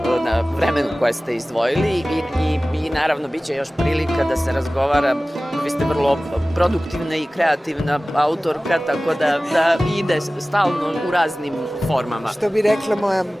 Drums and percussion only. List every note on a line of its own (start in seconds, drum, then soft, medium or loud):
0.04 darbuka tek medium
0.04 frame drum medium
0.61 darbuka tek medium
0.61 frame drum medium
0.89 darbuka tek medium
0.89 frame drum medium
1.76 darbuka dum medium
1.76 frame drum medium
2.05 darbuka tek medium
2.05 frame drum medium
2.63 darbuka tek medium
2.63 frame drum medium
2.92 darbuka tek medium
2.92 frame drum medium
3.78 darbuka dum medium
3.78 frame drum medium
4.07 darbuka tek medium
4.07 frame drum medium
4.65 darbuka tek medium
4.65 frame drum medium
4.94 darbuka tek medium
4.94 frame drum medium
5.79 darbuka dum medium
5.79 frame drum medium
6.08 darbuka tek medium
6.08 frame drum medium
6.65 darbuka tek medium
6.65 frame drum medium
6.94 darbuka tek medium
6.94 frame drum medium
7.79 frame drum medium
7.79 darbuka dum medium
8.08 darbuka tek medium
8.08 frame drum medium
8.65 darbuka tek medium
8.65 frame drum medium
8.94 darbuka tek medium
8.94 frame drum medium
9.80 frame drum medium
9.80 darbuka dum loud
10.09 darbuka tek medium
10.09 frame drum medium
10.67 darbuka tek medium
10.67 frame drum medium
10.96 darbuka tek medium
10.96 frame drum medium
11.82 frame drum medium
11.82 darbuka dum medium
12.11 darbuka tek medium
12.11 frame drum medium
12.69 darbuka tek medium
12.69 frame drum medium
12.97 darbuka tek medium